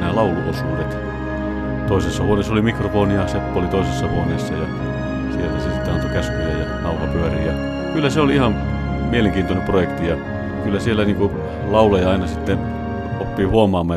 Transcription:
0.00 0.50 C2 medium
0.00 2.65 C2 medium
0.00 1.86 A#2 soft
0.00 0.02 C3 soft
0.00 2.65 C3 medium
0.00 0.44 C3 soft
0.00 0.27 G#3 soft
0.00 0.50 G#3 medium
0.00 2.49 G#3 medium
0.00 0.50 D#4 medium
0.00 1.06 D#4 medium
0.00 2.49 D#4 medium
0.00 0.50 G#4 medium
0.00 0.56 A#4 medium
0.00 0.50 C5 medium
0.00 2.49 D#5 soft
0.00 0.54 F5 medium
0.00 2.40 G#6 medium
0.27 0.69 G#3 soft
0.54 2.62 C2 medium
0.54 2.63 G#3 medium
0.54 2.62 D#4 medium
0.54 2.63 G#4 medium
0.54 2.62 C5 medium
0.54 1.08 C5 medium
0.54 2.14 D#5 medium
0.80 1.23 C3 soft
1.06 1.49 D#4 medium
1.06 1.61 G4 medium
1.33 1.76 G#3 soft
1.59 2.03 C3 soft
1.59 2.14 G#4 soft
1.86 2.13 A#2 soft
2.13 2.56 C3 soft
2.13 2.65 C5 medium
2.42 2.68 G#3 soft
2.65 6.93 C2 medium
2.65 4.75 C2 medium
2.65 6.92 C3 medium
2.65 3.15 F3 medium
2.65 3.68 G#3 medium
2.65 6.92 G#3 medium
2.65 6.92 D#4 medium
2.65 3.68 F4 medium
2.65 4.75 G#4 medium
2.65 3.68 C5 medium
2.65 3.19 D#5 medium
2.65 3.68 D#5 medium
2.65 3.68 G#5 medium
2.65 3.68 G#6 medium
2.96 3.36 C3 soft
3.17 3.72 D#3 medium
3.17 3.62 D#4 medium
3.17 4.51 F5 medium
3.47 3.88 F#3 soft
3.70 4.16 C3 soft
3.70 4.76 G#3 medium
3.70 6.97 G#3 medium
3.70 4.79 D#4 medium
3.70 4.77 D#5 medium
3.70 4.79 F5 medium
3.70 4.24 C6 medium
3.70 4.76 G#6 medium
4.00 4.26 A#2 soft
4.24 4.69 C3 soft
4.24 4.78 C#6 medium
4.54 4.96 F#3 soft
4.78 6.93 C2 medium
4.78 6.92 G#3 medium
4.78 5.87 F#4 medium
4.78 8.06 G#4 medium
4.78 6.97 D#5 medium
4.78 5.85 D#5 medium
4.78 6.93 D#5 medium
4.78 5.32 D#6 medium
4.78 6.92 G#6 medium
5.05 5.49 C3 medium
5.31 5.76 D#4 medium
5.31 6.96 F#6 medium
5.58 6.03 F#3 soft
5.86 6.30 C3 soft
5.86 6.40 F4 medium
5.86 6.94 D#5 medium
6.14 6.42 A#2 soft
6.42 6.86 C3 soft
6.42 6.96 D#4 medium
6.69 6.96 F#3 soft
6.96 9.12 C#2 medium
6.96 10.24 C#2 medium
6.96 10.25 C#3 medium
6.96 8.05 F3 medium
6.96 8.84 G#3 medium
6.96 11.15 G#3 medium
6.96 8.05 C#4 medium
6.96 11.15 C#4 medium
6.96 8.06 C#5 medium
6.96 8.85 C#5 medium
6.96 8.07 C#5 medium
6.96 8.62 F6 medium
6.96 8.85 G#6 medium
7.23 7.68 G#2 soft
7.50 7.95 C#4 soft
7.79 8.23 F3 soft
8.05 8.51 G#2 soft
8.05 10.23 G#3 soft
8.05 9.14 C#4 soft
8.05 9.16 F4 medium
8.05 9.16 F5 medium
8.05 10.26 F5 medium
8.34 8.61 G2 soft
8.60 9.04 G#2 soft
8.60 9.16 C6 medium
8.88 9.32 F3 soft
9.15 11.29 C#2 soft
9.15 10.21 G#3 medium
9.15 11.32 F4 medium
9.15 11.29 F4 soft
9.15 10.20 C#5 medium
9.15 11.29 F5 medium
9.15 9.71 C#6 medium
9.15 10.21 G#6 medium
9.44 9.87 G#2 soft
9.71 10.14 C#4 soft
9.71 10.24 A#5 medium
9.98 10.41 F3 soft
10.24 11.31 F1 medium
10.24 11.30 F2 medium
10.24 10.68 G#2 soft
10.24 10.77 G#3 medium
10.24 11.34 G#3 medium
10.24 11.30 C#5 medium
10.24 10.80 D#5 medium
10.24 11.34 G#5 medium
10.24 11.33 G#6 medium
10.52 10.79 G2 soft
10.77 11.22 G#2 soft
10.77 12.50 A#3 medium
10.77 11.13 C#5 medium
11.07 11.33 F3 soft
11.32 13.54 D#2 medium
11.32 13.05 D#3 medium
11.32 13.54 G3 soft
11.32 12.49 A#3 medium
11.32 13.54 C#4 soft
11.32 11.91 G4 soft
11.32 12.49 A#4 medium
11.32 11.92 C5 medium
11.32 13.54 C#5 medium
11.32 12.49 C#5 soft
11.32 12.42 D#5 medium
11.32 12.50 G6 medium
11.61 12.09 A#2 soft
11.90 12.40 C#4 soft
11.90 12.50 G#4 soft
11.90 12.52 A#4 medium
12.24 12.70 A#3 soft
12.44 12.51 C6 soft
12.50 12.98 A#2 soft
12.50 13.07 G3 medium
12.50 13.54 A#3 soft
12.50 13.54 G4 soft
12.50 13.10 G#4 medium
12.50 13.54 A#4 soft
12.50 13.54 C#5 soft
12.50 13.54 A#5 medium
12.50 13.54 G6 medium
12.82 13.10 G#2 soft
13.09 13.54 A#2 soft
13.09 13.54 G3 soft
13.09 13.54 G4 soft
13.40 13.54 A#3 soft

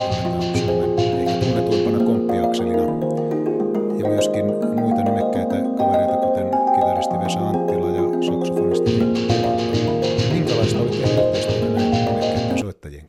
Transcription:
0.00 0.25 C5 medium
0.00 0.40 D#5 medium
0.00 0.11 G5 medium
0.10 0.39 F3 medium
0.10 shekere medium
0.25 0.54 F3 medium
0.25 0.38 F4 medium
0.39 0.82 F4 medium
0.39 shekere soft
0.54 0.83 C4 medium
0.54 0.67 G#4 medium
0.54 shekere medium
0.68 0.98 G#4 medium
0.68 1.12 C5 medium
0.83 1.12 F4 medium
0.98 1.42 F4 medium
0.98 1.42 F5 medium
0.98 shekere medium
1.13 1.42 C4 medium
1.26 1.56 F3 medium
1.26 1.71 F5 medium
1.26 shekere soft
1.41 1.86 C5 medium
1.41 shekere medium
1.56 1.70 F4 medium
1.56 1.71 G#4 medium
1.71 2.00 F4 medium
1.71 2.15 G#4 medium
1.71 shekere medium
1.86 2.15 A#3 medium
2.00 2.29 A#3 medium
2.00 2.44 C5 medium
2.15 2.57 A#4 medium
2.29 2.59 F4 medium
2.29 2.43 D5 medium
2.29 2.73 F5 medium
2.44 2.73 D5 medium
2.44 2.88 F5 medium
2.59 2.73 A#4 medium
2.73 3.17 D#4 medium
2.73 3.03 A#4 medium
2.88 3.17 D#3 medium
3.02 3.32 D#3 medium
3.02 3.46 C5 medium
3.18 3.61 A#4 medium
3.31 3.61 D#4 medium
3.31 3.61 G4 medium
3.46 3.76 F4 medium
3.46 3.90 G#4 medium
3.60 3.90 G#3 medium
3.75 4.04 G#3 medium
3.75 4.19 A#4 medium
3.90 4.33 G#4 medium
4.03 4.34 D#4 medium
4.03 4.17 C5 medium
4.03 4.49 D#5 medium
4.18 4.48 C5 medium
4.18 4.63 C5 medium
4.18 4.62 D#5 medium
4.34 4.48 G#4 medium
4.49 4.92 A#4 medium
4.62 4.92 A#3 medium
4.77 5.07 A#3 medium
4.77 5.21 G5 medium
4.91 5.36 F5 medium
5.06 5.36 A#4 medium
5.06 5.36 D5 medium
5.20 5.50 C5 medium
5.20 5.65 D#5 medium
5.35 5.65 C4 medium
5.50 5.80 C4 medium
5.65 6.07 C5 medium
5.79 6.09 G4 medium
5.79 5.93 D#5 medium
5.79 6.23 G5 medium
5.94 6.23 D#5 medium
5.94 6.38 D#5 medium
5.94 6.38 G5 medium
6.08 6.21 C5 medium
6.23 6.67 C5 medium
6.37 6.67 G4 medium
6.52 6.82 C4 medium
6.52 6.96 G#5 medium
6.67 7.11 G5 medium
6.81 7.11 C5 medium
6.81 7.11 D#5 medium
6.96 7.25 D5 medium
6.96 7.40 F5 medium
7.11 7.40 F3 medium
7.25 7.54 F3 medium
7.25 7.69 G4 medium
7.40 7.82 F4 medium
7.54 7.83 C4 medium
7.54 7.67 G#4 medium
7.54 7.98 C5 medium
7.68 7.98 G#4 medium
7.68 8.13 G#4 medium
7.68 8.12 C5 medium
7.83 7.97 F4 medium
7.98 8.42 F4 medium
8.13 8.42 C4 medium
8.27 8.56 F3 medium
8.27 8.71 D5 medium
8.41 8.85 C5 medium
8.56 8.85 F4 medium
8.56 8.86 G#4 medium
8.71 9.00 G4 medium
8.71 9.15 A#4 medium
8.86 9.15 A#3 medium
8.86 shekere medium
9.00 9.29 A#3 medium
9.00 9.44 C5 medium
9.15 9.58 A#4 medium
9.15 shekere medium
9.29 9.58 F4 medium
9.29 9.43 D5 medium
9.29 9.73 F5 medium
9.29 shekere medium
9.44 9.73 D5 medium
9.44 9.88 D5 medium
9.44 9.87 F5 medium
9.58 9.73 A#4 medium
9.58 shekere medium
9.73 10.17 D#4 medium
9.73 10.02 A#4 medium
9.73 shekere medium
9.88 10.17 D#3 medium
10.02 10.32 D#3 medium
10.02 10.46 C5 medium
10.02 shekere medium
10.17 10.60 A#4 medium
10.17 shekere medium
10.31 10.61 D#4 medium
10.31 10.60 G4 medium
10.45 10.75 F4 medium
10.45 10.89 G#4 medium
10.45 shekere medium
10.61 10.90 G#3 medium
10.61 shekere medium
10.74 11.04 G#3 medium
10.74 11.19 A#4 medium
10.90 11.33 G#4 medium
10.90 shekere medium
11.03 11.33 D#4 medium
11.03 11.16 C5 medium
11.03 11.48 D#5 medium
11.03 shekere medium
11.17 11.47 C5 medium
11.17 11.63 C5 medium
11.17 11.62 D#5 medium
11.34 11.48 G#4 medium
11.34 shekere medium
11.47 11.77 G#4 medium
11.47 11.92 A#4 medium
11.47 shekere medium
11.62 11.91 A#3 medium
11.77 12.06 A#3 medium
11.77 12.21 G5 medium
11.77 shekere medium
11.92 12.36 F5 medium
11.92 shekere medium
12.06 12.36 A#4 medium
12.06 12.36 D5 medium
12.21 12.50 C5 medium
12.21 12.62 D#5 medium
12.21 shekere medium
12.36 12.62 C4 medium
12.36 shekere medium
12.50 12.62 C4 medium
12.50 12.62 D5 medium

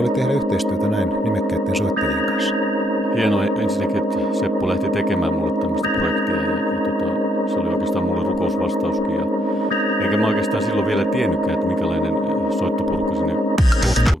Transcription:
0.00 1.94 G#3 medium
0.00 1.94 C4 medium
0.00 1.94 C#4 medium
0.00 1.95 D#4 medium
0.00 1.95 A#4 medium
1.96 5.81 G#3 medium
1.96 5.81 C4 medium
1.96 5.82 C#4 medium
1.96 5.82 D#4 medium
1.96 5.82 A#4 medium
5.83 9.68 G#3 medium
5.83 9.68 C4 medium
5.83 9.69 C#4 medium
5.83 9.69 D#4 medium
5.83 9.69 A#4 medium
9.70 13.55 G#3 medium
9.70 13.56 C4 medium
9.70 13.56 C#4 medium
9.70 13.56 D#4 medium
9.70 13.56 A#4 medium
13.58 13.93 G#3 medium
13.58 13.93 C4 medium
13.58 13.93 C#4 medium
13.58 13.93 D#4 medium
13.58 13.93 A#4 loud
13.58 kick loud
13.58 crash loud
13.72 closed hi-hat medium
13.72 high woodblock medium
13.82 13.91 A#1 loud
13.82 clap soft
13.82 open hi-hat loud
13.96 14.09 A#1 loud
13.96 14.14 G#3 medium
13.96 14.14 C4 medium
13.96 14.14 C#4 medium
13.96 14.14 D#4 medium
13.96 14.14 A#4 medium
13.96 closed hi-hat medium
14.07 kick loud
14.07 clap loud

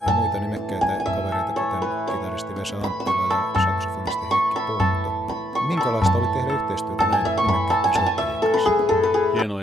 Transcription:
0.00 5.99 A2 medium
0.00 5.99 E3 medium
0.00 0.14 G#5 medium
0.06 0.87 A5 loud
0.06 tabla tin medium
0.06 tabla ge medium
0.57 tabla te medium
0.69 tabla te medium
0.81 0.99 G#5 medium
0.81 tabla ke medium
0.95 tabla te medium
1.00 3.01 G#5 medium
1.06 3.35 E5 medium
1.06 tabla tin medium
1.06 tabla ge medium
1.32 tabla na medium
1.56 2.07 C#5 medium
1.56 tabla na medium
1.82 4.55 B4 medium
2.07 4.64 C#5 medium
2.07 tabla tin medium
2.56 tabla te medium
2.69 tabla te medium
2.81 3.30 B5 medium
2.81 tabla ke medium
3.00 4.51 E6 medium
3.06 4.30 C#6 medium
3.06 tabla te medium
3.30 4.07 B5 medium
3.30 tabla na medium
3.54 4.80 A5 medium
3.54 tabla na medium
3.54 tabla ge medium
4.06 4.55 B5 medium
4.06 tabla ke medium
4.31 5.55 C#6 loud
4.31 tabla te medium
4.56 5.29 B5 medium
4.56 tabla na medium
4.80 6.05 A5 medium
4.80 tabla na medium
4.80 tabla ge medium
5.28 5.80 B5 medium
5.28 tabla ke medium
5.53 5.71 C#6 medium
5.53 tabla te medium
5.72 7.37 C#6 medium
5.77 7.48 B5 medium
5.77 tabla na medium
6.01 9.42 A2 medium
6.01 9.42 E3 medium
6.01 tabla tin loud
6.01 tabla ge medium
6.06 7.00 A5 medium
6.50 tabla na medium
6.99 7.18 A5 loud
6.99 tabla na medium
6.99 tabla ge medium
7.12 7.76 G#5 loud
7.22 8.17 E5 medium
7.22 tabla ge medium
7.37 9.06 C#6 medium
7.46 9.28 B5 loud
7.46 tabla tin medium
7.46 tabla ge medium
7.70 7.90 A5 loud
7.70 tabla na medium
7.84 8.01 G#5 loud
7.95 8.12 A5 loud
7.95 tabla tin medium
7.95 tabla ge medium
8.06 8.48 G#5 medium
8.18 9.42 E5 loud
8.42 8.71 A4 medium
8.42 tabla te medium
8.54 9.03 B4 medium
8.54 tabla te medium
8.65 8.95 G#4 loud
8.65 tabla ke medium
8.79 tabla te medium
8.89 9.20 A4 medium
8.89 tabla tin medium
8.89 tabla ge medium
9.03 9.36 B4 medium
9.14 9.42 G#4 medium
9.36 9.42 A4 medium
9.36 9.42 B4 medium
9.36 tabla na medium

